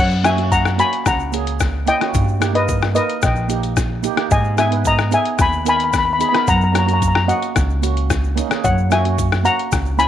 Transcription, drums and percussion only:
0.11 shaker soft
0.24 cross-stick medium
0.24 closed hi-hat medium
0.24 shaker medium
0.38 closed hi-hat medium
0.52 kick medium
0.52 closed hi-hat medium
0.52 shaker medium
0.65 cross-stick medium
0.65 shaker soft
0.79 closed hi-hat medium
0.79 shaker medium
0.93 closed hi-hat medium
1.06 kick loud
1.06 cross-stick medium
1.06 closed hi-hat medium
1.06 shaker medium
1.20 shaker soft
1.33 closed hi-hat medium
1.33 shaker medium
1.47 closed hi-hat medium
1.47 shaker soft
1.60 kick medium
1.60 cross-stick medium
1.60 closed hi-hat medium
1.60 shaker medium
1.87 closed hi-hat medium
1.87 shaker medium
2.01 cross-stick medium
2.01 closed hi-hat medium
2.14 kick loud
2.14 closed hi-hat medium
2.14 shaker medium
2.28 shaker soft
2.42 cross-stick medium
2.42 closed hi-hat medium
2.42 shaker medium
2.55 closed hi-hat medium
2.68 kick medium
2.68 closed hi-hat medium
2.68 shaker medium
2.82 cross-stick medium
2.82 shaker soft
2.95 closed hi-hat medium
2.95 shaker medium
3.10 closed hi-hat medium
3.22 kick loud
3.22 cross-stick loud
3.22 closed hi-hat medium
3.22 shaker loud
3.36 shaker soft
3.50 closed hi-hat medium
3.50 shaker medium
3.63 closed hi-hat medium
3.63 shaker soft
3.77 kick medium
3.77 cross-stick medium
3.77 closed hi-hat medium
3.77 shaker loud
4.03 closed hi-hat medium
4.03 shaker medium
4.17 cross-stick medium
4.17 closed hi-hat medium
4.31 kick loud
4.31 closed hi-hat medium
4.31 shaker loud
4.44 shaker soft
4.58 cross-stick medium
4.58 closed hi-hat medium
4.58 shaker medium
4.72 closed hi-hat medium
4.85 kick medium
4.85 closed hi-hat medium
4.85 shaker loud
4.98 cross-stick medium
4.98 shaker soft
5.12 closed hi-hat medium
5.12 shaker medium
5.25 closed hi-hat medium
5.39 kick loud
5.39 cross-stick medium
5.39 closed hi-hat medium
5.39 shaker medium
5.53 shaker soft
5.66 closed hi-hat loud
5.66 shaker medium
5.80 closed hi-hat medium
5.80 shaker soft
5.93 kick medium
5.93 cross-stick medium
5.93 closed hi-hat medium
5.93 shaker medium
6.20 closed hi-hat medium
6.20 shaker medium
6.34 cross-stick medium
6.34 closed hi-hat medium
6.47 kick loud
6.47 closed hi-hat medium
6.47 shaker loud
6.61 shaker soft
6.75 cross-stick medium
6.75 closed hi-hat medium
6.75 shaker medium
6.89 closed hi-hat medium
6.89 shaker soft
7.02 kick medium
7.02 closed hi-hat medium
7.02 shaker loud
7.15 cross-stick loud
7.29 closed hi-hat medium
7.29 shaker medium
7.42 closed hi-hat medium
7.42 shaker soft
7.56 kick loud
7.56 cross-stick medium
7.56 closed hi-hat medium
7.56 shaker loud
7.70 shaker soft
7.83 closed hi-hat medium
7.83 shaker medium
7.97 closed hi-hat medium
8.10 kick medium
8.10 cross-stick medium
8.10 closed hi-hat medium
8.10 shaker medium
8.24 shaker soft
8.37 closed hi-hat medium
8.37 shaker medium
8.51 cross-stick medium
8.51 closed hi-hat medium
8.51 shaker soft
8.64 kick loud
8.64 closed hi-hat medium
8.64 shaker loud
8.78 shaker soft
8.91 cross-stick medium
8.91 closed hi-hat medium
8.91 shaker medium
9.05 closed hi-hat medium
9.18 kick medium
9.18 closed hi-hat medium
9.18 shaker medium
9.32 cross-stick medium
9.32 shaker soft
9.45 closed hi-hat medium
9.45 shaker medium
9.59 closed hi-hat medium
9.72 kick loud
9.72 cross-stick medium
9.72 closed hi-hat medium
9.72 shaker loud
9.86 shaker soft
9.99 closed hi-hat medium
9.99 shaker medium

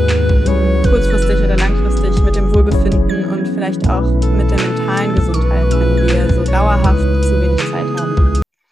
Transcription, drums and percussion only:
0.09 clap loud
0.09 closed hi-hat medium
0.29 kick loud
0.46 closed hi-hat medium
0.84 kick loud
0.84 closed hi-hat medium
1.22 closed hi-hat medium
1.59 clap loud
1.59 closed hi-hat medium
1.97 closed hi-hat soft
2.17 kick loud
2.17 closed hi-hat medium
2.34 closed hi-hat medium
2.54 kick medium
2.71 kick medium
2.71 closed hi-hat soft
2.92 kick medium
2.92 closed hi-hat medium
3.84 kick loud
3.84 closed hi-hat medium
4.22 closed hi-hat medium
4.59 clap loud
4.59 closed hi-hat medium
4.97 closed hi-hat medium
5.17 kick loud
5.34 closed hi-hat medium
5.71 closed hi-hat medium
6.09 clap loud
6.09 closed hi-hat medium
6.29 kick loud
6.46 closed hi-hat medium
6.84 kick loud
6.84 closed hi-hat medium
7.23 closed hi-hat medium
7.59 clap loud
7.59 closed hi-hat medium
7.98 closed hi-hat medium
8.17 kick loud
8.35 closed hi-hat medium

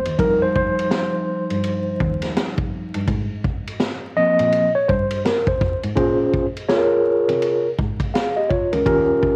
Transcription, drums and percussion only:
0.05 ride medium
0.19 kick loud
0.19 ride medium
0.55 kick medium
0.79 ride medium
0.91 snare loud
0.91 hi-hat pedal soft
0.91 ride medium
1.50 ride medium
1.64 ride medium
2.00 kick medium
2.22 snare soft
2.22 ride medium
2.37 snare loud
2.37 hi-hat pedal medium
2.37 ride medium
2.58 kick loud
2.94 ride medium
3.08 kick loud
3.08 ride medium
3.44 kick medium
3.67 ride medium
3.80 snare loud
3.80 hi-hat pedal soft
3.80 ride medium
4.39 ride medium
4.52 ride medium
4.89 kick loud
5.11 ride medium
5.25 snare loud
5.25 hi-hat pedal medium
5.25 ride medium
5.47 kick loud
5.61 kick loud
5.83 ride medium
5.97 kick loud
5.97 ride medium
6.34 kick medium
6.57 ride medium
6.69 snare loud
6.69 hi-hat pedal soft
6.69 ride medium
7.29 ride medium
7.42 ride medium
7.79 kick loud
8.00 kick medium
8.00 ride medium
8.15 snare loud
8.15 hi-hat pedal medium
8.15 ride medium
8.50 kick medium
8.73 ride medium
8.86 kick loud
8.86 ride medium
9.23 kick medium

